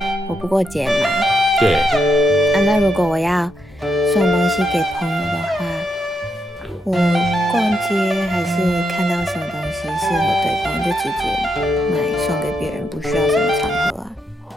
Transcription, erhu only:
0.87 1.06 D5 medium
1.04 1.23 F5 medium
1.21 1.59 G5 medium
1.58 1.76 F5 medium
1.75 1.97 G5 medium
1.95 3.07 D5 medium
3.82 4.22 D5 medium
4.21 4.63 F5 medium
4.61 4.94 G5 medium
4.94 5.03 G5 medium
5.02 5.44 F5 medium
5.43 6.57 D5 medium
6.95 7.16 F5 medium
7.14 7.35 G5 medium
7.33 7.56 A5 medium
7.55 7.65 G5 medium
7.65 7.74 G5 medium
7.72 8.12 F5 medium
8.11 8.29 D5 medium
8.30 8.47 F5 medium
8.51 9.29 F5 medium
9.27 9.36 D5 soft
9.35 9.43 F5 medium
9.42 9.51 D5 soft
9.49 9.64 F5 medium
9.63 9.90 D5 medium
9.88 10.06 A5 medium
10.05 10.66 G5 medium
10.65 10.81 F5 medium
10.81 10.92 G5 medium
10.91 11.01 A5 medium
11.00 11.09 G5 medium
11.07 11.21 A5 medium
11.20 11.46 G5 medium
11.44 11.65 F5 medium
11.63 12.73 D5 medium
13.12 13.31 D5 medium
13.30 13.50 F5 medium
13.49 13.59 G5 medium
13.59 13.71 G5 medium
13.69 13.90 F5 medium

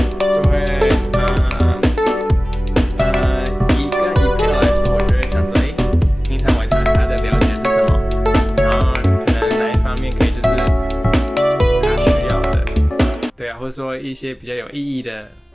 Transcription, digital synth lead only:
0.21 0.38 D5 medium
0.81 0.96 A4 medium
1.14 1.31 D5 medium
1.97 2.30 A4 medium
2.99 3.09 E5 medium
3.14 3.20 E5 medium
3.92 4.10 D5 loud
4.16 4.33 B4 medium
4.39 4.51 A4 medium
4.54 5.00 D5 medium
6.72 6.81 E5 medium
6.86 6.92 E5 medium
7.65 7.82 C#5 loud
8.26 8.40 A4 medium
8.58 8.75 C#5 medium
9.42 9.74 A4 loud
10.44 10.53 E5 medium
10.58 10.64 E5 medium
11.37 11.54 D5 medium
11.60 11.78 B4 loud
11.83 11.95 A4 medium
11.97 12.44 D5 medium

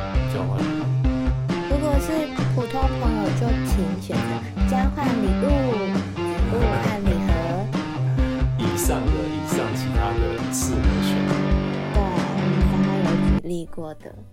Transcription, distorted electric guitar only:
0.00 0.13 G2 medium
0.00 0.14 G3 medium
0.14 0.35 C3 medium
0.14 0.37 C4 loud
0.37 0.55 C3 medium
0.58 0.81 D#3 medium
0.58 0.81 D#4 loud
0.81 0.99 C3 medium
1.04 1.25 C3 loud
1.04 1.26 C4 loud
1.26 1.44 C3 medium
1.49 1.71 F3 medium
1.49 1.71 F4 loud
1.71 1.93 C3 medium
1.71 1.93 C4 loud
1.94 2.16 F3 medium
1.94 2.17 F4 loud
2.18 2.38 C4 medium
2.18 2.39 C5 loud
2.38 2.56 C3 medium
2.60 2.82 A#3 medium
2.60 2.83 A#4 medium
2.81 3.04 C3 medium
2.81 3.04 C4 loud
3.04 3.26 D#3 loud
3.04 3.27 D#4 loud
3.26 3.45 C3 medium
3.47 3.70 C3 medium
3.47 3.71 C4 medium
3.68 3.90 G2 medium
3.68 3.92 G3 loud
3.91 4.11 G2 medium
4.12 4.36 A#2 medium
4.12 4.37 A#3 loud
4.36 4.55 G2 medium
4.57 4.79 G2 medium
4.57 4.81 G3 loud
4.80 5.00 G2 medium
5.02 5.26 C3 medium
5.02 5.26 C4 loud
5.26 5.49 G2 medium
5.26 5.49 G3 medium
5.48 5.71 C3 loud
5.48 5.72 C4 loud
5.71 5.93 G3 loud
5.71 5.94 G4 loud
5.93 6.12 G2 medium
6.16 6.38 F3 medium
6.16 6.39 F4 medium
6.37 6.60 G2 loud
6.37 6.60 G3 loud
6.59 6.82 A#2 medium
6.59 6.83 A#3 loud
6.82 7.01 G2 medium
7.05 7.27 G2 medium
7.05 7.27 G3 loud
7.27 7.49 C3 loud
7.27 7.50 C4 loud
7.50 7.68 C3 medium
7.72 7.94 D#3 loud
7.72 7.95 D#4 loud
7.95 8.13 C3 medium
8.17 8.38 C3 loud
8.17 8.40 C4 loud
8.39 8.57 C3 medium
8.59 8.82 F3 loud
8.59 8.83 F4 loud
8.83 9.05 C3 medium
8.83 9.06 C4 loud
9.07 9.50 D#3 medium
9.07 9.51 D#4 loud
9.51 9.72 F3 loud
9.51 9.72 F4 medium
9.72 9.94 C3 medium
9.72 9.94 C4 loud
9.94 10.38 A#2 medium
9.94 10.39 A#3 loud
10.38 10.83 C3 loud
10.38 10.83 C4 loud
10.82 12.37 G2 medium
10.82 12.38 D3 medium
10.87 12.36 G3 medium
12.36 12.59 D3 medium
12.36 12.63 G3 medium
12.41 12.58 G2 medium
12.60 13.38 G2 medium
12.60 13.38 D3 loud
12.64 13.38 G3 loud

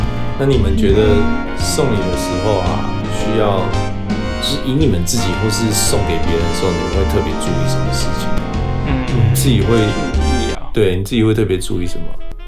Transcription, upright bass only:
0.00 0.33 A#1 loud
0.36 muted upright bass stroke soft
0.53 1.05 D2 loud
1.05 1.57 D#2 medium
1.60 2.11 F2 loud
2.13 2.65 F#2 loud
2.66 3.18 G#2 loud
3.19 3.71 A2 medium
3.73 4.25 G2 loud
4.26 4.60 D#2 loud
4.62 muted upright bass stroke soft
4.79 5.31 F2 loud
5.33 5.85 G2 medium
5.87 6.38 D#2 loud
6.40 6.92 F2 loud
6.93 7.45 D2 loud
7.47 7.98 C2 medium
8.00 8.52 A#1 loud
8.53 8.87 F1 loud
8.90 muted upright bass stroke soft
9.07 9.58 C2 loud
9.60 9.94 A#1 medium
9.96 muted upright bass stroke soft
10.13 10.55 D2 loud

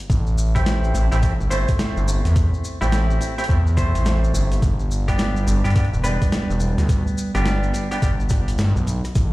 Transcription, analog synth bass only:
0.10 0.93 A1 medium
0.94 1.09 A1 medium
1.12 1.38 A1 medium
1.40 1.66 G1 medium
1.97 2.23 G1 loud
2.25 2.51 E2 loud
2.82 3.19 A1 loud
3.49 3.92 E2 medium
3.95 4.32 A1 loud
4.34 4.61 G1 loud
4.62 5.46 G1 loud
5.47 5.62 G1 loud
5.65 5.90 G2 medium
5.94 6.19 E1 medium
6.50 6.75 E1 medium
6.78 7.04 D2 loud
7.35 7.72 G1 loud
8.02 8.57 G1 loud
8.59 8.73 G2 medium
8.76 9.02 B1 medium
9.16 9.33 A1 loud

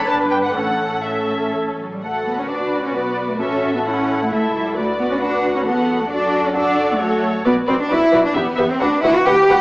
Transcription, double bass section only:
0.08 0.56 G1 soft
0.55 1.79 A1 soft
2.03 2.90 D2 soft
2.94 3.39 B1 soft
3.40 4.31 A1 soft
4.31 4.76 C#2 soft
4.76 5.64 D2 soft
5.66 6.11 E2 soft
6.11 7.43 F#2 medium
7.45 7.53 B1 medium
7.68 7.76 B1 medium
7.91 7.99 B1 medium
8.13 8.21 B1 medium
8.35 8.43 E2 medium
8.57 8.65 E2 medium
8.80 8.88 D2 medium
9.03 9.11 D2 medium
9.26 9.34 D2 medium
9.49 9.57 D2 medium

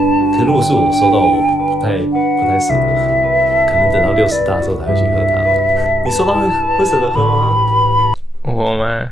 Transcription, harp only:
0.00 2.14 G1 medium
0.00 2.15 G2 medium
0.00 1.86 B3 soft
0.00 0.75 D4 soft
0.00 1.02 B4 soft
0.20 2.41 F#4 soft
0.48 2.73 D3 soft
0.76 1.85 D4 soft
1.03 1.58 B4 soft
1.32 1.79 A4 soft
1.59 2.14 B4 soft
1.87 2.73 D4 soft
2.15 3.23 B4 soft
2.42 4.58 F#4 soft
2.69 6.59 C2 medium
2.96 4.04 E4 soft
3.24 3.77 B4 soft
3.50 3.96 A4 soft
3.78 4.31 B4 soft
4.05 5.15 E4 soft
4.32 5.44 B4 soft
4.59 6.88 F#4 soft
4.87 7.20 G2 soft
5.16 6.33 E4 soft
5.45 6.04 B4 soft
5.76 6.25 A4 soft
6.06 6.61 B4 soft
6.35 8.14 E4 soft
6.63 7.70 B4 soft
6.89 7.20 F#4 soft
7.16 8.14 A1 medium
7.16 8.14 A2 medium
7.43 8.14 G4 soft
7.71 8.14 B4 soft
7.98 8.14 A4 soft

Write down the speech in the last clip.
可如果是我收到，我不不太不太舍得喝，可能等到六十大寿才会去喝它吧。你收到会会舍得喝吗？我吗？